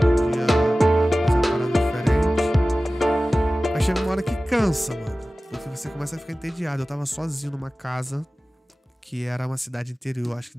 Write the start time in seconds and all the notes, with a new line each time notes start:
Already playing: D2 D3 A3 F4
0.01 A3 D4 F4 A4, kick
0.17 closed hi-hat
0.33 muted clean electric guitar stroke, closed hi-hat
0.48 D2 A3 D4 F4 A4 D5 F5, snare, clap, closed hi-hat
0.80 E2 A3 D4 F4 A4, closed hi-hat
1.12 F4 A4 D5 F5, closed hi-hat
1.28 D2 A3 D4 F4 A4, kick
1.43 G4, snare, clap, closed hi-hat
1.75 C2 F4 A4 D5 F5, closed hi-hat
2.06 D2 A3 D4 F4 A4, kick, closed hi-hat
2.23 closed hi-hat
2.38 F4 A4 D5 F5, closed hi-hat
2.54 C2 A3 D4 F4 A4, kick
2.70 closed hi-hat
2.85 muted clean electric guitar stroke, closed hi-hat
3.01 D2 A3 D4 F4 A4 D5 F5, closed hi-hat
3.33 D2 A3 D4 F4 A4, kick, closed hi-hat
3.64 F4 A4 D5 F5, closed hi-hat
3.80 C2 A3 D4 F4 A4, kick
3.96 A4, snare, clap, closed hi-hat
4.27 D2 F4 A4 D5 F5, kick, closed hi-hat
4.59 E1 E3 G3 A#3 E4 G4 A4, kick, closed hi-hat
4.75 closed hi-hat
4.91 E4 G4 A#4 E5, closed hi-hat
5.07 G3 A#3 E4 G4, kick
5.23 closed hi-hat
5.38 muted clean electric guitar stroke, closed hi-hat
5.54 E1 G3 A#3 E4 G4 A#4 E5, snare, clap, closed hi-hat
5.85 G1 G3 A#3 E4 G4 A#4, closed hi-hat
6.17 E4 G4 A#4 E5, closed hi-hat
6.33 F1 G3 A#3 E4 G4, kick
6.49 G4, snare, clap, closed hi-hat
6.80 E1 E4 G4 A#4 E5, closed hi-hat
7.12 A1 A3 C4 E4 A4, kick, closed hi-hat
7.28 closed hi-hat
7.43 E4 A4 C5 E5, closed hi-hat
7.59 G1 A3 C4 E4 A4, kick
7.75 closed hi-hat
7.91 muted clean electric guitar stroke, closed hi-hat
8.06 A1 A3 C4 E4 A4 C5 E5, snare, clap, closed hi-hat
8.38 A1 A3 C4 E4 A4, kick, closed hi-hat
8.54 closed hi-hat
8.69 E4 A4 C5 E5, snare, closed hi-hat
8.85 G1 A3 C4 E4 A4, kick
9.02 C5